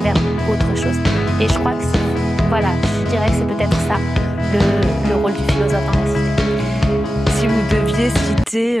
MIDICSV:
0, 0, Header, 1, 5, 480
1, 0, Start_track
1, 0, Tempo, 444115
1, 1616, Time_signature, 4, 2, 24, 8
1, 9119, End_track
2, 0, Start_track
2, 0, Title_t, "Clean electric guitar"
2, 0, Program_c, 0, 27
2, 0, Note_on_c, 0, 52, 62
2, 0, Note_on_c, 0, 59, 56
2, 0, Note_on_c, 0, 64, 57
2, 154, Note_off_c, 0, 59, 0
2, 406, Note_off_c, 0, 64, 0
2, 1136, Note_on_c, 0, 57, 56
2, 1255, Note_off_c, 0, 57, 0
2, 1255, Note_on_c, 0, 59, 49
2, 1603, Note_off_c, 0, 52, 0
2, 2075, Note_off_c, 0, 59, 0
2, 5214, Note_on_c, 0, 49, 65
2, 5439, Note_off_c, 0, 49, 0
2, 7853, Note_on_c, 0, 59, 56
2, 7984, Note_off_c, 0, 59, 0
2, 7984, Note_on_c, 0, 61, 44
2, 8802, Note_off_c, 0, 61, 0
2, 9053, Note_on_c, 0, 45, 72
2, 9119, Note_off_c, 0, 45, 0
2, 9119, End_track
3, 0, Start_track
3, 0, Title_t, "Steel-string acoustic guitar"
3, 0, Program_c, 1, 25
3, 0, Note_on_c, 1, 56, 46
3, 0, Note_on_c, 1, 59, 47
3, 0, Note_on_c, 1, 64, 50
3, 151, Note_off_c, 1, 56, 0
3, 154, Note_off_c, 1, 59, 0
3, 159, Note_off_c, 1, 64, 0
3, 159, Note_on_c, 1, 52, 84
3, 164, Note_on_c, 1, 56, 83
3, 167, Note_on_c, 1, 59, 85
3, 172, Note_on_c, 1, 64, 97
3, 394, Note_off_c, 1, 64, 0
3, 407, Note_off_c, 1, 52, 0
3, 407, Note_on_c, 1, 64, 55
3, 409, Note_off_c, 1, 56, 0
3, 411, Note_off_c, 1, 59, 0
3, 422, Note_on_c, 1, 59, 49
3, 424, Note_on_c, 1, 56, 44
3, 643, Note_off_c, 1, 56, 0
3, 647, Note_on_c, 1, 52, 55
3, 651, Note_off_c, 1, 64, 0
3, 652, Note_off_c, 1, 59, 0
3, 656, Note_on_c, 1, 56, 61
3, 665, Note_on_c, 1, 59, 63
3, 670, Note_on_c, 1, 64, 70
3, 880, Note_off_c, 1, 64, 0
3, 891, Note_off_c, 1, 52, 0
3, 892, Note_off_c, 1, 59, 0
3, 893, Note_on_c, 1, 64, 56
3, 895, Note_off_c, 1, 56, 0
3, 905, Note_on_c, 1, 59, 54
3, 914, Note_on_c, 1, 56, 41
3, 1122, Note_off_c, 1, 56, 0
3, 1130, Note_off_c, 1, 59, 0
3, 1134, Note_off_c, 1, 64, 0
3, 1135, Note_on_c, 1, 56, 68
3, 1136, Note_on_c, 1, 52, 72
3, 1143, Note_on_c, 1, 59, 78
3, 1146, Note_on_c, 1, 64, 77
3, 1353, Note_off_c, 1, 64, 0
3, 1365, Note_off_c, 1, 59, 0
3, 1366, Note_on_c, 1, 64, 55
3, 1372, Note_off_c, 1, 56, 0
3, 1376, Note_off_c, 1, 52, 0
3, 1378, Note_on_c, 1, 59, 54
3, 1385, Note_on_c, 1, 56, 46
3, 1611, Note_off_c, 1, 64, 0
3, 1614, Note_off_c, 1, 56, 0
3, 1617, Note_off_c, 1, 59, 0
3, 1619, Note_on_c, 1, 52, 87
3, 1627, Note_on_c, 1, 56, 78
3, 1630, Note_on_c, 1, 64, 92
3, 1635, Note_on_c, 1, 59, 95
3, 1839, Note_off_c, 1, 64, 0
3, 1852, Note_off_c, 1, 59, 0
3, 1852, Note_on_c, 1, 64, 55
3, 1856, Note_off_c, 1, 56, 0
3, 1858, Note_off_c, 1, 52, 0
3, 1865, Note_on_c, 1, 59, 43
3, 1869, Note_on_c, 1, 56, 41
3, 2091, Note_off_c, 1, 56, 0
3, 2094, Note_off_c, 1, 64, 0
3, 2097, Note_off_c, 1, 59, 0
3, 2100, Note_on_c, 1, 52, 77
3, 2104, Note_on_c, 1, 56, 90
3, 2110, Note_on_c, 1, 59, 83
3, 2110, Note_on_c, 1, 64, 96
3, 2330, Note_off_c, 1, 64, 0
3, 2338, Note_off_c, 1, 52, 0
3, 2340, Note_off_c, 1, 56, 0
3, 2343, Note_on_c, 1, 64, 55
3, 2344, Note_off_c, 1, 59, 0
3, 2355, Note_on_c, 1, 59, 55
3, 2367, Note_on_c, 1, 56, 49
3, 2565, Note_off_c, 1, 59, 0
3, 2567, Note_off_c, 1, 56, 0
3, 2567, Note_on_c, 1, 52, 65
3, 2576, Note_off_c, 1, 64, 0
3, 2578, Note_on_c, 1, 59, 64
3, 2580, Note_on_c, 1, 56, 61
3, 2589, Note_on_c, 1, 64, 72
3, 2805, Note_off_c, 1, 64, 0
3, 2812, Note_off_c, 1, 52, 0
3, 2818, Note_off_c, 1, 59, 0
3, 2818, Note_on_c, 1, 64, 52
3, 2819, Note_off_c, 1, 56, 0
3, 2831, Note_on_c, 1, 59, 53
3, 2834, Note_on_c, 1, 56, 45
3, 3048, Note_off_c, 1, 56, 0
3, 3052, Note_off_c, 1, 59, 0
3, 3057, Note_on_c, 1, 52, 76
3, 3058, Note_off_c, 1, 64, 0
3, 3061, Note_on_c, 1, 56, 77
3, 3065, Note_on_c, 1, 59, 83
3, 3070, Note_on_c, 1, 64, 77
3, 3286, Note_off_c, 1, 64, 0
3, 3295, Note_off_c, 1, 59, 0
3, 3297, Note_off_c, 1, 52, 0
3, 3299, Note_off_c, 1, 56, 0
3, 3299, Note_on_c, 1, 64, 61
3, 3308, Note_on_c, 1, 59, 56
3, 3318, Note_on_c, 1, 56, 47
3, 3526, Note_off_c, 1, 56, 0
3, 3527, Note_off_c, 1, 59, 0
3, 3533, Note_on_c, 1, 52, 83
3, 3535, Note_off_c, 1, 64, 0
3, 3539, Note_on_c, 1, 56, 81
3, 3540, Note_on_c, 1, 59, 91
3, 3548, Note_on_c, 1, 64, 85
3, 3762, Note_off_c, 1, 64, 0
3, 3772, Note_off_c, 1, 59, 0
3, 3775, Note_on_c, 1, 64, 60
3, 3776, Note_off_c, 1, 52, 0
3, 3779, Note_off_c, 1, 56, 0
3, 3785, Note_on_c, 1, 59, 52
3, 3794, Note_on_c, 1, 56, 45
3, 4000, Note_off_c, 1, 56, 0
3, 4001, Note_off_c, 1, 59, 0
3, 4006, Note_on_c, 1, 52, 82
3, 4008, Note_off_c, 1, 64, 0
3, 4013, Note_on_c, 1, 56, 81
3, 4014, Note_on_c, 1, 59, 86
3, 4021, Note_on_c, 1, 64, 97
3, 4235, Note_off_c, 1, 64, 0
3, 4248, Note_on_c, 1, 64, 49
3, 4251, Note_off_c, 1, 59, 0
3, 4252, Note_off_c, 1, 52, 0
3, 4255, Note_off_c, 1, 56, 0
3, 4264, Note_on_c, 1, 59, 50
3, 4270, Note_on_c, 1, 56, 40
3, 4488, Note_off_c, 1, 56, 0
3, 4489, Note_off_c, 1, 59, 0
3, 4489, Note_on_c, 1, 52, 62
3, 4493, Note_off_c, 1, 64, 0
3, 4501, Note_on_c, 1, 56, 59
3, 4502, Note_on_c, 1, 59, 65
3, 4512, Note_on_c, 1, 64, 65
3, 4720, Note_off_c, 1, 64, 0
3, 4732, Note_off_c, 1, 59, 0
3, 4733, Note_on_c, 1, 64, 54
3, 4734, Note_off_c, 1, 52, 0
3, 4739, Note_off_c, 1, 56, 0
3, 4745, Note_on_c, 1, 59, 48
3, 4754, Note_on_c, 1, 56, 42
3, 4975, Note_off_c, 1, 64, 0
3, 4980, Note_off_c, 1, 56, 0
3, 4981, Note_off_c, 1, 59, 0
3, 4984, Note_on_c, 1, 52, 65
3, 4993, Note_on_c, 1, 56, 71
3, 4996, Note_on_c, 1, 59, 80
3, 4996, Note_on_c, 1, 64, 88
3, 5212, Note_off_c, 1, 64, 0
3, 5221, Note_off_c, 1, 52, 0
3, 5225, Note_off_c, 1, 56, 0
3, 5225, Note_on_c, 1, 64, 56
3, 5227, Note_off_c, 1, 59, 0
3, 5234, Note_on_c, 1, 61, 47
3, 5243, Note_on_c, 1, 56, 45
3, 5447, Note_off_c, 1, 56, 0
3, 5450, Note_off_c, 1, 61, 0
3, 5457, Note_off_c, 1, 64, 0
3, 5459, Note_on_c, 1, 49, 80
3, 5460, Note_on_c, 1, 56, 79
3, 5463, Note_on_c, 1, 61, 81
3, 5470, Note_on_c, 1, 64, 90
3, 5678, Note_off_c, 1, 64, 0
3, 5691, Note_on_c, 1, 64, 59
3, 5693, Note_off_c, 1, 61, 0
3, 5698, Note_off_c, 1, 49, 0
3, 5699, Note_off_c, 1, 56, 0
3, 5706, Note_on_c, 1, 61, 48
3, 5716, Note_on_c, 1, 56, 46
3, 5918, Note_off_c, 1, 56, 0
3, 5922, Note_off_c, 1, 64, 0
3, 5923, Note_off_c, 1, 61, 0
3, 5926, Note_on_c, 1, 49, 73
3, 5931, Note_on_c, 1, 56, 80
3, 5935, Note_on_c, 1, 64, 90
3, 5936, Note_on_c, 1, 61, 96
3, 6155, Note_off_c, 1, 64, 0
3, 6168, Note_on_c, 1, 64, 55
3, 6171, Note_off_c, 1, 61, 0
3, 6172, Note_off_c, 1, 49, 0
3, 6174, Note_off_c, 1, 56, 0
3, 6183, Note_on_c, 1, 61, 47
3, 6191, Note_on_c, 1, 56, 45
3, 6408, Note_off_c, 1, 56, 0
3, 6412, Note_on_c, 1, 49, 56
3, 6413, Note_off_c, 1, 61, 0
3, 6413, Note_off_c, 1, 64, 0
3, 6421, Note_on_c, 1, 56, 71
3, 6426, Note_on_c, 1, 61, 65
3, 6432, Note_on_c, 1, 64, 72
3, 6646, Note_off_c, 1, 64, 0
3, 6655, Note_off_c, 1, 49, 0
3, 6657, Note_off_c, 1, 61, 0
3, 6659, Note_off_c, 1, 56, 0
3, 6659, Note_on_c, 1, 64, 54
3, 6670, Note_on_c, 1, 61, 52
3, 6681, Note_on_c, 1, 56, 45
3, 6895, Note_off_c, 1, 56, 0
3, 6895, Note_off_c, 1, 61, 0
3, 6898, Note_off_c, 1, 64, 0
3, 6899, Note_on_c, 1, 49, 75
3, 6908, Note_on_c, 1, 56, 72
3, 6908, Note_on_c, 1, 61, 84
3, 6913, Note_on_c, 1, 64, 81
3, 7122, Note_off_c, 1, 64, 0
3, 7130, Note_off_c, 1, 61, 0
3, 7135, Note_on_c, 1, 64, 57
3, 7138, Note_off_c, 1, 49, 0
3, 7140, Note_off_c, 1, 56, 0
3, 7143, Note_on_c, 1, 61, 51
3, 7153, Note_on_c, 1, 56, 45
3, 7363, Note_off_c, 1, 56, 0
3, 7365, Note_off_c, 1, 61, 0
3, 7373, Note_on_c, 1, 49, 86
3, 7376, Note_off_c, 1, 64, 0
3, 7376, Note_on_c, 1, 56, 79
3, 7378, Note_on_c, 1, 61, 89
3, 7387, Note_on_c, 1, 64, 84
3, 7602, Note_off_c, 1, 64, 0
3, 7611, Note_off_c, 1, 61, 0
3, 7615, Note_off_c, 1, 49, 0
3, 7615, Note_on_c, 1, 64, 54
3, 7617, Note_off_c, 1, 56, 0
3, 7624, Note_on_c, 1, 61, 47
3, 7634, Note_on_c, 1, 56, 44
3, 7856, Note_off_c, 1, 64, 0
3, 7857, Note_off_c, 1, 56, 0
3, 7860, Note_off_c, 1, 61, 0
3, 7864, Note_on_c, 1, 49, 79
3, 7870, Note_on_c, 1, 56, 86
3, 7874, Note_on_c, 1, 61, 96
3, 7878, Note_on_c, 1, 64, 96
3, 8088, Note_off_c, 1, 64, 0
3, 8099, Note_off_c, 1, 61, 0
3, 8100, Note_off_c, 1, 49, 0
3, 8101, Note_on_c, 1, 64, 55
3, 8103, Note_off_c, 1, 56, 0
3, 8112, Note_on_c, 1, 61, 51
3, 8121, Note_on_c, 1, 56, 45
3, 8337, Note_on_c, 1, 49, 62
3, 8339, Note_off_c, 1, 56, 0
3, 8339, Note_off_c, 1, 64, 0
3, 8342, Note_off_c, 1, 61, 0
3, 8352, Note_on_c, 1, 56, 67
3, 8355, Note_on_c, 1, 61, 64
3, 8356, Note_on_c, 1, 64, 67
3, 8560, Note_off_c, 1, 64, 0
3, 8569, Note_off_c, 1, 61, 0
3, 8572, Note_on_c, 1, 64, 51
3, 8577, Note_off_c, 1, 49, 0
3, 8577, Note_off_c, 1, 56, 0
3, 8582, Note_on_c, 1, 61, 43
3, 8590, Note_on_c, 1, 56, 43
3, 8803, Note_off_c, 1, 56, 0
3, 8807, Note_off_c, 1, 61, 0
3, 8808, Note_on_c, 1, 49, 68
3, 8811, Note_off_c, 1, 64, 0
3, 8816, Note_on_c, 1, 56, 72
3, 8820, Note_on_c, 1, 61, 78
3, 8824, Note_on_c, 1, 64, 81
3, 9040, Note_off_c, 1, 64, 0
3, 9046, Note_off_c, 1, 61, 0
3, 9052, Note_off_c, 1, 49, 0
3, 9053, Note_on_c, 1, 64, 51
3, 9056, Note_off_c, 1, 56, 0
3, 9059, Note_on_c, 1, 61, 50
3, 9071, Note_on_c, 1, 57, 54
3, 9119, Note_off_c, 1, 57, 0
3, 9119, Note_off_c, 1, 61, 0
3, 9119, Note_off_c, 1, 64, 0
3, 9119, End_track
4, 0, Start_track
4, 0, Title_t, "Picked electric bass"
4, 0, Program_c, 2, 34
4, 54, Note_on_c, 2, 28, 82
4, 153, Note_off_c, 2, 28, 0
4, 414, Note_on_c, 2, 28, 84
4, 611, Note_off_c, 2, 28, 0
4, 656, Note_on_c, 2, 28, 88
4, 853, Note_off_c, 2, 28, 0
4, 905, Note_on_c, 2, 28, 86
4, 1098, Note_off_c, 2, 28, 0
4, 1139, Note_on_c, 2, 32, 92
4, 1334, Note_off_c, 2, 32, 0
4, 1381, Note_on_c, 2, 30, 85
4, 1617, Note_off_c, 2, 30, 0
4, 1617, Note_on_c, 2, 28, 87
4, 1814, Note_off_c, 2, 28, 0
4, 1980, Note_on_c, 2, 28, 85
4, 2077, Note_off_c, 2, 28, 0
4, 2098, Note_on_c, 2, 28, 105
4, 2294, Note_off_c, 2, 28, 0
4, 2336, Note_on_c, 2, 28, 84
4, 2533, Note_off_c, 2, 28, 0
4, 2582, Note_on_c, 2, 28, 83
4, 2777, Note_off_c, 2, 28, 0
4, 2820, Note_on_c, 2, 28, 93
4, 3016, Note_off_c, 2, 28, 0
4, 3063, Note_on_c, 2, 32, 86
4, 3258, Note_off_c, 2, 32, 0
4, 3307, Note_on_c, 2, 30, 73
4, 3500, Note_off_c, 2, 30, 0
4, 3544, Note_on_c, 2, 28, 90
4, 3738, Note_off_c, 2, 28, 0
4, 3904, Note_on_c, 2, 28, 94
4, 4000, Note_off_c, 2, 28, 0
4, 4263, Note_on_c, 2, 28, 89
4, 4458, Note_off_c, 2, 28, 0
4, 4498, Note_on_c, 2, 28, 88
4, 4695, Note_off_c, 2, 28, 0
4, 4740, Note_on_c, 2, 28, 88
4, 4936, Note_off_c, 2, 28, 0
4, 4976, Note_on_c, 2, 32, 82
4, 5174, Note_off_c, 2, 32, 0
4, 5219, Note_on_c, 2, 37, 80
4, 5612, Note_off_c, 2, 37, 0
4, 5821, Note_on_c, 2, 37, 72
4, 5918, Note_off_c, 2, 37, 0
4, 5933, Note_on_c, 2, 37, 96
4, 6132, Note_off_c, 2, 37, 0
4, 6175, Note_on_c, 2, 37, 96
4, 6373, Note_off_c, 2, 37, 0
4, 6413, Note_on_c, 2, 37, 93
4, 6612, Note_off_c, 2, 37, 0
4, 6653, Note_on_c, 2, 37, 110
4, 6852, Note_off_c, 2, 37, 0
4, 6895, Note_on_c, 2, 37, 78
4, 7093, Note_off_c, 2, 37, 0
4, 7135, Note_on_c, 2, 35, 81
4, 7333, Note_off_c, 2, 35, 0
4, 7376, Note_on_c, 2, 37, 90
4, 7573, Note_off_c, 2, 37, 0
4, 7736, Note_on_c, 2, 37, 78
4, 7835, Note_off_c, 2, 37, 0
4, 7855, Note_on_c, 2, 37, 102
4, 8052, Note_off_c, 2, 37, 0
4, 8099, Note_on_c, 2, 37, 80
4, 8295, Note_off_c, 2, 37, 0
4, 8337, Note_on_c, 2, 37, 83
4, 8533, Note_off_c, 2, 37, 0
4, 8576, Note_on_c, 2, 37, 91
4, 8814, Note_off_c, 2, 37, 0
4, 8814, Note_on_c, 2, 40, 85
4, 9012, Note_off_c, 2, 40, 0
4, 9054, Note_on_c, 2, 33, 90
4, 9119, Note_off_c, 2, 33, 0
4, 9119, End_track
5, 0, Start_track
5, 0, Title_t, "Drums"
5, 167, Note_on_c, 9, 38, 92
5, 168, Note_on_c, 9, 42, 70
5, 172, Note_on_c, 9, 36, 99
5, 275, Note_off_c, 9, 38, 0
5, 276, Note_off_c, 9, 42, 0
5, 280, Note_off_c, 9, 36, 0
5, 420, Note_on_c, 9, 46, 65
5, 528, Note_off_c, 9, 46, 0
5, 655, Note_on_c, 9, 36, 89
5, 660, Note_on_c, 9, 42, 61
5, 763, Note_off_c, 9, 36, 0
5, 769, Note_off_c, 9, 42, 0
5, 903, Note_on_c, 9, 46, 50
5, 1011, Note_off_c, 9, 46, 0
5, 1135, Note_on_c, 9, 42, 69
5, 1136, Note_on_c, 9, 36, 96
5, 1140, Note_on_c, 9, 38, 97
5, 1243, Note_off_c, 9, 42, 0
5, 1244, Note_off_c, 9, 36, 0
5, 1248, Note_off_c, 9, 38, 0
5, 1374, Note_on_c, 9, 46, 65
5, 1482, Note_off_c, 9, 46, 0
5, 1617, Note_on_c, 9, 42, 70
5, 1618, Note_on_c, 9, 36, 100
5, 1725, Note_off_c, 9, 42, 0
5, 1726, Note_off_c, 9, 36, 0
5, 1863, Note_on_c, 9, 46, 52
5, 1971, Note_off_c, 9, 46, 0
5, 2098, Note_on_c, 9, 36, 105
5, 2098, Note_on_c, 9, 38, 95
5, 2098, Note_on_c, 9, 42, 69
5, 2206, Note_off_c, 9, 38, 0
5, 2207, Note_off_c, 9, 36, 0
5, 2207, Note_off_c, 9, 42, 0
5, 2339, Note_on_c, 9, 46, 69
5, 2447, Note_off_c, 9, 46, 0
5, 2581, Note_on_c, 9, 36, 92
5, 2588, Note_on_c, 9, 42, 54
5, 2689, Note_off_c, 9, 36, 0
5, 2696, Note_off_c, 9, 42, 0
5, 2828, Note_on_c, 9, 46, 50
5, 2936, Note_off_c, 9, 46, 0
5, 3063, Note_on_c, 9, 36, 86
5, 3063, Note_on_c, 9, 42, 60
5, 3067, Note_on_c, 9, 38, 103
5, 3171, Note_off_c, 9, 36, 0
5, 3171, Note_off_c, 9, 42, 0
5, 3175, Note_off_c, 9, 38, 0
5, 3303, Note_on_c, 9, 46, 73
5, 3411, Note_off_c, 9, 46, 0
5, 3544, Note_on_c, 9, 36, 100
5, 3545, Note_on_c, 9, 42, 68
5, 3652, Note_off_c, 9, 36, 0
5, 3653, Note_off_c, 9, 42, 0
5, 3791, Note_on_c, 9, 46, 56
5, 3899, Note_off_c, 9, 46, 0
5, 4021, Note_on_c, 9, 36, 94
5, 4021, Note_on_c, 9, 38, 95
5, 4022, Note_on_c, 9, 42, 75
5, 4129, Note_off_c, 9, 36, 0
5, 4129, Note_off_c, 9, 38, 0
5, 4130, Note_off_c, 9, 42, 0
5, 4268, Note_on_c, 9, 46, 67
5, 4376, Note_off_c, 9, 46, 0
5, 4498, Note_on_c, 9, 36, 93
5, 4503, Note_on_c, 9, 42, 67
5, 4606, Note_off_c, 9, 36, 0
5, 4611, Note_off_c, 9, 42, 0
5, 4748, Note_on_c, 9, 46, 58
5, 4856, Note_off_c, 9, 46, 0
5, 4971, Note_on_c, 9, 42, 62
5, 4976, Note_on_c, 9, 36, 93
5, 4976, Note_on_c, 9, 38, 96
5, 5080, Note_off_c, 9, 42, 0
5, 5084, Note_off_c, 9, 36, 0
5, 5084, Note_off_c, 9, 38, 0
5, 5215, Note_on_c, 9, 46, 60
5, 5216, Note_on_c, 9, 36, 92
5, 5323, Note_off_c, 9, 46, 0
5, 5324, Note_off_c, 9, 36, 0
5, 5461, Note_on_c, 9, 42, 71
5, 5569, Note_off_c, 9, 42, 0
5, 5702, Note_on_c, 9, 46, 53
5, 5810, Note_off_c, 9, 46, 0
5, 5930, Note_on_c, 9, 38, 91
5, 5930, Note_on_c, 9, 42, 74
5, 5933, Note_on_c, 9, 36, 102
5, 6038, Note_off_c, 9, 38, 0
5, 6038, Note_off_c, 9, 42, 0
5, 6042, Note_off_c, 9, 36, 0
5, 6175, Note_on_c, 9, 46, 70
5, 6283, Note_off_c, 9, 46, 0
5, 6414, Note_on_c, 9, 36, 86
5, 6422, Note_on_c, 9, 42, 60
5, 6522, Note_off_c, 9, 36, 0
5, 6530, Note_off_c, 9, 42, 0
5, 6662, Note_on_c, 9, 46, 58
5, 6770, Note_off_c, 9, 46, 0
5, 6892, Note_on_c, 9, 42, 70
5, 6895, Note_on_c, 9, 36, 92
5, 6896, Note_on_c, 9, 38, 105
5, 7000, Note_off_c, 9, 42, 0
5, 7003, Note_off_c, 9, 36, 0
5, 7004, Note_off_c, 9, 38, 0
5, 7131, Note_on_c, 9, 46, 64
5, 7240, Note_off_c, 9, 46, 0
5, 7378, Note_on_c, 9, 36, 108
5, 7379, Note_on_c, 9, 42, 74
5, 7486, Note_off_c, 9, 36, 0
5, 7487, Note_off_c, 9, 42, 0
5, 7624, Note_on_c, 9, 46, 55
5, 7732, Note_off_c, 9, 46, 0
5, 7852, Note_on_c, 9, 38, 101
5, 7852, Note_on_c, 9, 42, 76
5, 7856, Note_on_c, 9, 36, 100
5, 7960, Note_off_c, 9, 38, 0
5, 7960, Note_off_c, 9, 42, 0
5, 7964, Note_off_c, 9, 36, 0
5, 8094, Note_on_c, 9, 46, 64
5, 8202, Note_off_c, 9, 46, 0
5, 8334, Note_on_c, 9, 36, 94
5, 8334, Note_on_c, 9, 42, 65
5, 8442, Note_off_c, 9, 36, 0
5, 8442, Note_off_c, 9, 42, 0
5, 8583, Note_on_c, 9, 46, 53
5, 8691, Note_off_c, 9, 46, 0
5, 8813, Note_on_c, 9, 42, 70
5, 8814, Note_on_c, 9, 36, 90
5, 8817, Note_on_c, 9, 38, 98
5, 8921, Note_off_c, 9, 42, 0
5, 8922, Note_off_c, 9, 36, 0
5, 8926, Note_off_c, 9, 38, 0
5, 9050, Note_on_c, 9, 46, 66
5, 9055, Note_on_c, 9, 36, 97
5, 9119, Note_off_c, 9, 36, 0
5, 9119, Note_off_c, 9, 46, 0
5, 9119, End_track
0, 0, End_of_file